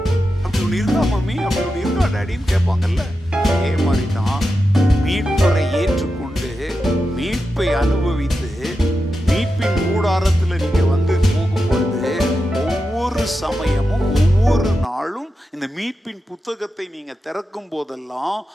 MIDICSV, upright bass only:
0, 0, Header, 1, 2, 480
1, 0, Start_track
1, 0, Key_signature, -2, "minor"
1, 0, Tempo, 485830
1, 57, Time_signature, 4, 2, 24, 8
1, 14669, End_track
2, 0, Start_track
2, 0, Title_t, "Upright bass"
2, 0, Program_c, 0, 32
2, 53, Note_on_c, 0, 30, 86
2, 520, Note_off_c, 0, 30, 0
2, 530, Note_on_c, 0, 32, 91
2, 998, Note_off_c, 0, 32, 0
2, 1012, Note_on_c, 0, 34, 83
2, 1478, Note_off_c, 0, 34, 0
2, 1490, Note_on_c, 0, 38, 84
2, 1957, Note_off_c, 0, 38, 0
2, 1970, Note_on_c, 0, 43, 88
2, 2124, Note_on_c, 0, 41, 58
2, 2139, Note_off_c, 0, 43, 0
2, 2280, Note_off_c, 0, 41, 0
2, 2286, Note_on_c, 0, 38, 67
2, 2437, Note_off_c, 0, 38, 0
2, 2447, Note_on_c, 0, 41, 88
2, 2914, Note_off_c, 0, 41, 0
2, 2928, Note_on_c, 0, 40, 89
2, 3394, Note_off_c, 0, 40, 0
2, 3403, Note_on_c, 0, 41, 87
2, 3871, Note_off_c, 0, 41, 0
2, 3883, Note_on_c, 0, 45, 85
2, 4045, Note_off_c, 0, 45, 0
2, 4045, Note_on_c, 0, 43, 61
2, 4205, Note_off_c, 0, 43, 0
2, 4211, Note_on_c, 0, 39, 69
2, 4356, Note_off_c, 0, 39, 0
2, 4362, Note_on_c, 0, 43, 93
2, 4830, Note_off_c, 0, 43, 0
2, 4838, Note_on_c, 0, 38, 89
2, 5308, Note_off_c, 0, 38, 0
2, 5314, Note_on_c, 0, 42, 83
2, 5785, Note_off_c, 0, 42, 0
2, 5800, Note_on_c, 0, 38, 77
2, 6268, Note_off_c, 0, 38, 0
2, 6279, Note_on_c, 0, 33, 78
2, 6748, Note_off_c, 0, 33, 0
2, 6757, Note_on_c, 0, 29, 78
2, 7227, Note_off_c, 0, 29, 0
2, 7235, Note_on_c, 0, 34, 77
2, 7706, Note_off_c, 0, 34, 0
2, 7724, Note_on_c, 0, 36, 76
2, 8191, Note_off_c, 0, 36, 0
2, 8202, Note_on_c, 0, 38, 89
2, 8670, Note_off_c, 0, 38, 0
2, 8684, Note_on_c, 0, 40, 83
2, 9151, Note_off_c, 0, 40, 0
2, 9163, Note_on_c, 0, 43, 80
2, 9630, Note_off_c, 0, 43, 0
2, 9647, Note_on_c, 0, 41, 81
2, 10113, Note_off_c, 0, 41, 0
2, 10123, Note_on_c, 0, 40, 86
2, 10591, Note_off_c, 0, 40, 0
2, 10608, Note_on_c, 0, 41, 80
2, 11074, Note_off_c, 0, 41, 0
2, 11087, Note_on_c, 0, 43, 83
2, 11553, Note_off_c, 0, 43, 0
2, 11569, Note_on_c, 0, 45, 82
2, 12035, Note_off_c, 0, 45, 0
2, 12054, Note_on_c, 0, 40, 80
2, 12519, Note_off_c, 0, 40, 0
2, 12535, Note_on_c, 0, 38, 79
2, 12999, Note_off_c, 0, 38, 0
2, 13012, Note_on_c, 0, 33, 76
2, 13478, Note_off_c, 0, 33, 0
2, 13494, Note_on_c, 0, 31, 82
2, 13960, Note_off_c, 0, 31, 0
2, 13978, Note_on_c, 0, 30, 82
2, 14443, Note_off_c, 0, 30, 0
2, 14458, Note_on_c, 0, 28, 79
2, 14669, Note_off_c, 0, 28, 0
2, 14669, End_track
0, 0, End_of_file